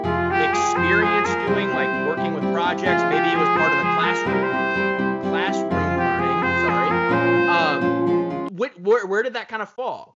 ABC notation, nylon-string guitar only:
X:1
M:6/8
L:1/8
Q:3/8=85
K:Fm
V:1 name="Nylon-string guitar"
[F,,C,F,A,FA] [F,A,FA] [F,A,FA] [F,,C,F,A,FA] [F,A,FA] [F,A,FA] | [C,G,C=EG] [CEG] [G,CEG] [C,G,CEG] [G,CEG] [CEG] | [D,F,A,FA] [A,FA] [F,A,FA] [D,F,A,FA] [F,A,FA] [A,FA] | [C,G,C=EG] [CEG] [G,CEG] [C,G,CEG] [G,CEG] [CEG] |
[F,,C,F,A,CF] [F,A,CF] [F,A,CF] [F,,C,F,A,CF] [F,A,CF] [F,A,CF] | [B,,F,A,DF] [A,F] [F,A,DF] [B,,F,A,DF] [F,A,DF] [A,DF] |]